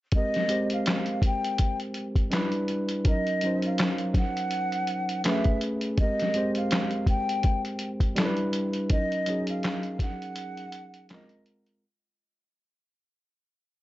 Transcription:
0.12 tine electric piano G#3 C4, flute D#5, kick, closed hi-hat
0.16 tine electric piano G4 A#4
0.34 snare, closed hi-hat
0.48 tine electric piano G#3 C4 G4 C5, closed hi-hat
0.70 flute F5, closed hi-hat
0.86 snare, clap, closed hi-hat
1.06 closed hi-hat
1.22 flute G5, kick, closed hi-hat
1.44 closed hi-hat
1.58 kick, closed hi-hat
1.80 closed hi-hat
1.94 closed hi-hat
2.16 kick, closed hi-hat
2.31 tine electric piano G3 D4 E4 B4, snare, clap, closed hi-hat
2.52 closed hi-hat
2.68 closed hi-hat
2.89 closed hi-hat
3.05 tine electric piano F#3 C#4 D#4 A#4, flute D#5, kick, closed hi-hat
3.27 closed hi-hat
3.41 tine electric piano F#3 C#4, closed hi-hat
3.45 tine electric piano D#4 C5
3.62 flute F5, closed hi-hat
3.78 snare, clap, closed hi-hat
3.98 closed hi-hat
4.14 flute F#5, kick, snare, closed hi-hat
4.37 closed hi-hat
4.51 closed hi-hat
4.72 closed hi-hat
4.87 closed hi-hat
5.09 closed hi-hat
5.24 tine electric piano A3 C#4 G#4 B4, flute E5, snare, clap, closed hi-hat
5.44 kick, closed hi-hat
5.61 closed hi-hat
5.81 closed hi-hat
5.98 tine electric piano G#3 C4, flute D#5, kick, closed hi-hat
6.02 tine electric piano G4 A#4
6.20 snare, closed hi-hat
6.34 tine electric piano G#3 C4 G4 C5, closed hi-hat
6.55 flute F5, closed hi-hat
6.71 snare, clap, closed hi-hat
6.91 closed hi-hat
7.07 flute G5, kick, closed hi-hat
7.29 closed hi-hat
7.43 kick, closed hi-hat
7.65 closed hi-hat
7.79 closed hi-hat
8.00 kick, closed hi-hat
8.15 tine electric piano G3 D4 E4 A4, snare, clap, closed hi-hat
8.25 tine electric piano B4
8.37 closed hi-hat
8.53 closed hi-hat
8.73 closed hi-hat
8.90 tine electric piano F#3 C#4 D#4, flute D#5, kick, closed hi-hat
8.94 tine electric piano A#4
9.12 closed hi-hat
9.26 tine electric piano F#3 C#4 D#4 G#4, closed hi-hat
9.47 flute F5, closed hi-hat
9.63 snare, clap, closed hi-hat
9.83 closed hi-hat
9.99 flute F#5, kick, snare, closed hi-hat
10.22 closed hi-hat
10.36 closed hi-hat
10.57 closed hi-hat
10.72 closed hi-hat
10.94 closed hi-hat
11.09 tine electric piano G#3 C4 F4, flute D#5, snare, clap, closed hi-hat
11.14 tine electric piano A#4
11.29 closed hi-hat
11.46 closed hi-hat
11.66 closed hi-hat

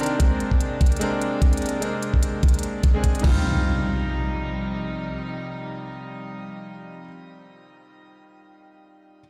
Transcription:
Already playing: string section C3 D#3 A#3 D4, grand piano C5
0.00 grand piano D#3 C4 D4 A#4, closed hi-hat
0.06 closed hi-hat
0.18 grand piano G#3 C4, string section G#3, kick, closed hi-hat
0.22 grand piano A#4
0.40 closed hi-hat
0.51 kick
0.61 closed hi-hat
0.81 kick, closed hi-hat
0.86 closed hi-hat
0.92 closed hi-hat
0.96 grand piano G#3, closed hi-hat
1.01 grand piano C4 D4 A#4, closed hi-hat
1.22 closed hi-hat
1.42 kick, closed hi-hat
1.53 closed hi-hat
1.57 closed hi-hat
1.62 closed hi-hat
1.66 closed hi-hat
1.69 closed hi-hat
1.80 grand piano G#3 C4 D4, closed hi-hat
1.84 grand piano A#4
2.02 closed hi-hat
2.14 kick
2.23 closed hi-hat
2.43 kick, closed hi-hat
2.48 closed hi-hat
2.54 closed hi-hat
2.59 closed hi-hat
2.63 closed hi-hat
2.83 kick, closed hi-hat
2.94 grand piano G#3 C4 D4 G#4
3.04 kick, closed hi-hat
3.15 closed hi-hat
3.19 grand piano D#3 G3, closed hi-hat
3.24 string section C3 F3 G3 D#4, grand piano C4 F4, kick, crash, impact

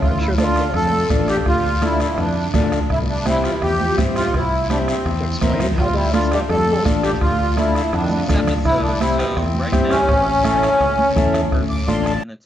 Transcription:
0.02 fingered electric bass D2, accordion F4, bombo low, bombo rim, long guiro
0.20 accordion E4
0.38 transistor combo organ D4 F4 A4, accordion F4, bombo rim, high conga, short guiro
0.56 bombo rim, short guiro
0.74 fingered electric bass F2, accordion A4, bombo rim, long guiro
0.92 high conga
1.10 fingered electric bass A1, transistor combo organ D4 F4 A4, bombo low, bombo rim, high conga, short guiro
1.28 accordion G4, bombo rim, short guiro
1.45 fingered electric bass D2, accordion F4, bombo low, bombo rim, long guiro
1.82 transistor combo organ D4 F4 A4, accordion E4, bombo rim, high conga, short guiro
2.00 accordion E4, bombo rim, short guiro
2.18 fingered electric bass F2, accordion D4, bombo rim, long guiro
2.54 fingered electric bass D2, transistor combo organ D4 F4 A4, bombo low, bombo rim, high conga, low conga, short guiro
2.72 bombo rim, short guiro
2.90 fingered electric bass C2, accordion E4, bombo low, bombo rim, long guiro
3.09 accordion D4
3.25 transistor combo organ C4 E4 G4, accordion E4, bombo rim, high conga, short guiro
3.44 accordion F4, bombo rim, short guiro
3.62 fingered electric bass E2, accordion G4, bombo rim, long guiro
3.80 high conga
3.97 fingered electric bass G2, transistor combo organ C4 E4 G4, bombo low, bombo rim, high conga, short guiro
4.16 accordion F4, bombo rim, short guiro
4.34 fingered electric bass C2, accordion E4, bombo low, bombo rim, long guiro
4.70 transistor combo organ C4 E4 G4, accordion D4, bombo rim, high conga, short guiro
4.88 accordion C4, bombo rim, short guiro
5.06 fingered electric bass E2, bombo rim, long guiro
5.41 fingered electric bass E2, transistor combo organ C4 E4 A#4, bombo low, bombo rim, high conga, low conga, short guiro
5.60 fingered electric bass D2, bombo rim, low conga, short guiro
5.78 fingered electric bass D2, accordion F4, bombo low, bombo rim, long guiro
5.95 accordion E4
6.13 transistor combo organ D4 F4 A4, accordion F4, bombo rim, high conga, short guiro
6.32 accordion G4, bombo rim, short guiro
6.49 fingered electric bass F2, accordion A4, bombo rim, long guiro
6.68 high conga
6.85 fingered electric bass A1, transistor combo organ D4 F4 A4, bombo low, bombo rim, high conga, short guiro
7.03 accordion G4, bombo rim, short guiro
7.21 fingered electric bass D2, accordion F4, bombo low, bombo rim, long guiro
7.56 transistor combo organ D4 F4 A4, accordion E4, bombo rim, high conga, short guiro
7.75 bombo rim, short guiro
7.93 fingered electric bass F2, accordion D4, bombo rim, long guiro
8.11 high conga
8.28 fingered electric bass D2, transistor combo organ D4 F4 A4, bombo low, bombo rim, high conga, low conga, short guiro
8.47 bombo rim, low conga, short guiro
8.65 fingered electric bass C2, accordion E4, bombo low, bombo rim, long guiro
8.82 accordion D4
9.00 transistor combo organ C4 E4 G4, accordion E4, bombo rim, high conga, short guiro
9.17 accordion C4, bombo rim, short guiro
9.37 fingered electric bass E2, bombo rim, long guiro
9.54 high conga
9.72 fingered electric bass G2, transistor combo organ C4 E4 G4, bombo low, bombo rim, high conga, short guiro
9.89 accordion C#4, bombo rim, short guiro
10.09 fingered electric bass A1, bombo low, bombo rim, long guiro
10.43 transistor combo organ C#4 E4 A4, bombo rim, high conga, short guiro
10.63 bombo rim, short guiro
10.80 fingered electric bass C#2, bombo rim, long guiro
10.99 high conga
11.15 fingered electric bass E2, transistor combo organ C#4 E4 A4, bombo low, bombo rim, high conga, low conga, short guiro
11.34 bombo rim, short guiro
11.52 fingered electric bass D2, bombo low, bombo rim, long guiro
11.70 accordion D6
11.87 fingered electric bass A1, transistor combo organ D4 F4 A4, accordion C6, bombo rim, high conga, short guiro
12.03 accordion G#5, bombo rim, short guiro
12.07 accordion A5

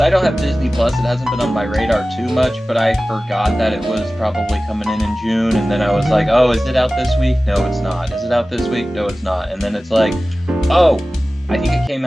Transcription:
Already playing: upright bass B1
0.22 grand piano E3 G#3 A#3 D#4
0.37 upright bass C#2, hi-hat pedal, ride
0.73 snare, ride
0.89 upright bass B1, ride
0.93 grand piano A5
1.26 grand piano B5
1.39 upright bass D2, grand piano D3 F#3 A3 C#4, hi-hat pedal, ride
1.44 grand piano G#5
1.76 grand piano G5, kick, ride
1.91 upright bass F#2, ride
1.95 grand piano F#5
2.27 grand piano A4, snare
2.42 upright bass A2, grand piano C#5, hi-hat pedal, ride
2.78 grand piano F#5, ride
2.93 upright bass A#2, ride
2.98 grand piano G#5
3.32 grand piano F#5
3.45 upright bass D#2, grand piano F3 G#3 A#3 D4 F5, hi-hat pedal, ride
3.80 grand piano D#5, muted upright bass stroke, snare
3.97 upright bass F2, ride
4.01 grand piano D5
4.35 grand piano F5
4.49 upright bass D2, grand piano G#5, hi-hat pedal, ride
4.84 grand piano B5, ride
5.00 upright bass D#2, ride
5.04 grand piano A#5
5.51 upright bass A#1, grand piano F#3 G#3 C#4 F4, hi-hat pedal, ride
5.55 grand piano G#5
5.89 grand piano F5
6.02 upright bass F#1, grand piano F#5, ride
6.39 grand piano A#4
6.52 upright bass C#2, hi-hat pedal, ride
6.57 grand piano C#5
6.89 grand piano F5, ride
7.04 upright bass C2, ride
7.08 grand piano D#5
7.55 upright bass A#1, grand piano G3 A#3 D4 D#4, hi-hat pedal, ride
7.59 grand piano F5
7.91 ride
8.07 upright bass F2, ride
8.11 grand piano D#5
8.58 upright bass D#2, grand piano G3 A3 C4 F4, hi-hat pedal, ride
9.09 upright bass D2, ride
9.44 muted upright bass stroke
9.60 upright bass E2, hi-hat pedal, ride
9.96 grand piano F3 A3 C4 D4, ride
10.11 upright bass F2, ride
10.48 grand piano F3 A3 C4 D4
10.62 upright bass D2, hi-hat pedal, ride
10.98 ride
11.13 upright bass C#2, ride
11.49 grand piano F3 G#3 B3 D#4
11.64 upright bass B1, snare, hi-hat pedal, ride
11.69 grand piano F5

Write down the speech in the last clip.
I don't have Disney Plus, it hasn't been on my radar too much. But I forgot that it was probably coming in in June, and then I was Mhm. like, oh, is it out this week? No, it's not. Is it out this week? No, it's not. And then it's like, oh, I think it came